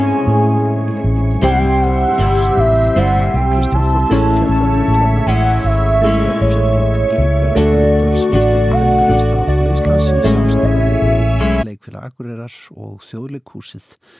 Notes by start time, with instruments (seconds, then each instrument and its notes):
Already playing: fingered electric bass G#2, steel-string acoustic guitar G#3 C#4 E4, synth keys C4 C#4 E4 G#4 C#5, analog synth pad G#4 G#5 C#6, soft synth lead G#5
0.27 fingered electric bass A2
1.04 fingered electric bass A1
1.41 fingered electric bass C2, steel-string acoustic guitar C3 G3 C4 E4, synth keys G3 C4 E4 C5, analog synth pad G4 E5 C6, soft synth lead G5
1.50 soft synth lead F#5
1.58 soft synth lead G5
1.81 soft synth lead F#5
2.18 fingered electric bass G1, steel-string acoustic guitar C3 G3 C4 E4
2.57 fingered electric bass A1, soft synth lead E5
2.95 fingered electric bass G1, synth keys G3 C4 E4 C5, steel-string acoustic guitar G3 C4 E4, soft synth lead F#5
3.34 fingered electric bass B1, soft synth lead G5
3.72 fingered electric bass C2, soft synth lead A5
4.10 fingered electric bass A1, steel-string acoustic guitar A2 G#3 C#4 E4, synth keys G#3 A3 E4 C#5, analog synth pad C#5 E5 C#6
4.49 fingered electric bass A1, soft synth lead A5
4.88 fingered electric bass A1
5.27 fingered electric bass A1, steel-string acoustic guitar G#3 C#4 E4, soft synth lead F#5
5.57 soft synth lead F#5
5.64 fingered electric bass G#1, soft synth lead E5
6.01 steel-string acoustic guitar G#3, synth keys A3 E4 G#4 E5
6.06 steel-string acoustic guitar C#4 E4
6.41 fingered electric bass A1, soft synth lead C#5
6.81 soft synth lead C#5
7.18 fingered electric bass C#2
7.55 fingered electric bass D2, steel-string acoustic guitar D3 A3 F#4, synth keys A3 D4 F#4 A4, analog synth pad F#4 D5, soft synth lead D5
8.32 fingered electric bass A1, steel-string acoustic guitar D3 A3 F#4, soft synth lead D5
8.71 fingered electric bass B1, soft synth lead F#5
9.08 fingered electric bass A1, synth keys A3 D4 F#4 D5, steel-string acoustic guitar A3
9.12 steel-string acoustic guitar F#4
9.47 fingered electric bass C#2, soft synth lead D5
9.86 fingered electric bass D2, soft synth lead D5
10.06 soft synth lead C#5
10.24 fingered electric bass A1, steel-string acoustic guitar A2 G#3 C#4 E4, synth keys A3 E4 G#4 C#5, analog synth pad C#5 E5 G#5
10.63 fingered electric bass A1, soft synth lead E5
11.02 fingered electric bass A1
11.39 fingered electric bass B1, steel-string acoustic guitar A2 G#3 C#4 E4